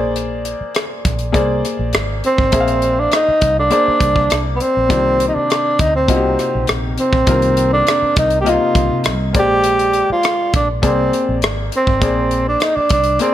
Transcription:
Already playing: A#1 A#3 G#4 C5 D5
0.16 closed hi-hat
0.45 closed hi-hat
0.61 muted fingered electric bass stroke
0.75 cross-stick, closed hi-hat
1.05 A#1, kick, closed hi-hat
1.19 closed hi-hat
1.32 C2 A#3 G#4 C5 D5, kick, closed hi-hat
1.65 cross-stick, closed hi-hat
1.79 A#1
1.93 G#1, cross-stick, closed hi-hat
2.24 C4, closed hi-hat
2.38 G#1, kick
2.52 A#1 A#3 G#4 C5 E5, kick, closed hi-hat
2.60 F5
2.68 closed hi-hat
2.82 closed hi-hat
2.99 D4
3.12 D#4, cross-stick, closed hi-hat
3.28 muted fingered electric bass stroke
3.41 C2, kick, closed hi-hat
3.59 D4
3.70 A#3 G#4 C5 D5, closed hi-hat
3.88 muted fingered electric bass stroke
4.01 C2, kick, cross-stick, closed hi-hat
4.16 kick
4.30 C2, cross-stick, closed hi-hat
4.55 B3
4.60 C4, closed hi-hat
4.77 A#1
4.89 C2 C3 D#3 A#3 F4 D5, kick, closed hi-hat
5.20 closed hi-hat
5.28 D#4
5.35 D4, muted fingered electric bass stroke
5.50 cross-stick, closed hi-hat
5.79 D2 D#4, kick, closed hi-hat
5.95 C4
6.08 C2 C3 A#3 D#4 F4 F#4, kick, closed hi-hat
6.16 G4
6.39 cross-stick, closed hi-hat
6.55 A#1
6.67 A#1, cross-stick, closed hi-hat
6.98 C4, closed hi-hat
7.13 A#1, kick
7.27 C2 C3 D#3 A#3 F4 A#4, kick, closed hi-hat
7.42 closed hi-hat
7.57 closed hi-hat
7.73 D4
7.87 cross-stick, closed hi-hat
8.02 muted fingered electric bass stroke
8.16 C2 D#4, kick, closed hi-hat
8.30 closed hi-hat
8.41 C3 G4
8.45 A#3 D#4 F4 D#5, closed hi-hat
8.50 F4
8.75 C2, kick, cross-stick, closed hi-hat
8.90 C3
9.04 C2, cross-stick, closed hi-hat
9.33 A#1 G#3 A#3 C5 D5, kick, closed hi-hat
9.39 G4
9.64 closed hi-hat
9.79 closed hi-hat
9.93 closed hi-hat
10.10 F4, muted fingered electric bass stroke
10.23 cross-stick, closed hi-hat
10.54 A#1 D4, kick, closed hi-hat
10.82 C2 A#3 C4 G#4 C5 D5, kick, closed hi-hat
11.13 closed hi-hat
11.29 A#1
11.42 G#1, cross-stick, closed hi-hat
11.72 C4, closed hi-hat
11.87 G#1, kick
12.00 A#1 A#3 G#4 C5 D5, kick, closed hi-hat
12.31 closed hi-hat
12.48 D4
12.60 D#4, cross-stick, closed hi-hat
12.76 D4, muted fingered electric bass stroke
12.89 C2 D4, kick, closed hi-hat
13.04 closed hi-hat
13.19 A#3 C4 G#4 C5 D5, closed hi-hat

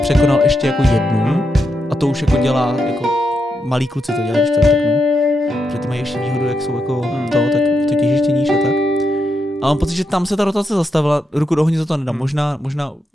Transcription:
Already playing: G2 D4 F4
0.15 G2 D4, kick
0.41 D4
0.61 G3 C4
0.84 C3 E3 G3, kick
1.55 C3, kick
2.03 G3
2.27 G2 D3 B3 D4 G4, kick
2.78 F4
3.04 A#4
4.08 F4
4.34 D4
4.62 G#2 D4, kick
5.48 G2 D3
5.52 B3
6.14 G4
7.03 F4
7.31 D4
8.49 G4

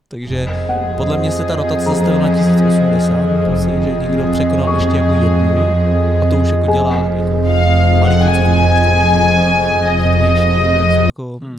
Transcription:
0.27 F1 F2 G#4 C5 D#5
0.69 F#5
1.86 A#5
3.46 F1 F2 C4 G#4 D#5
4.67 C#6
6.67 F1 F2 G#4 C5 D#5 G#5
7.48 F5
8.07 F#5
8.27 G#5
9.87 F1 F2 G#4 C5 D#5

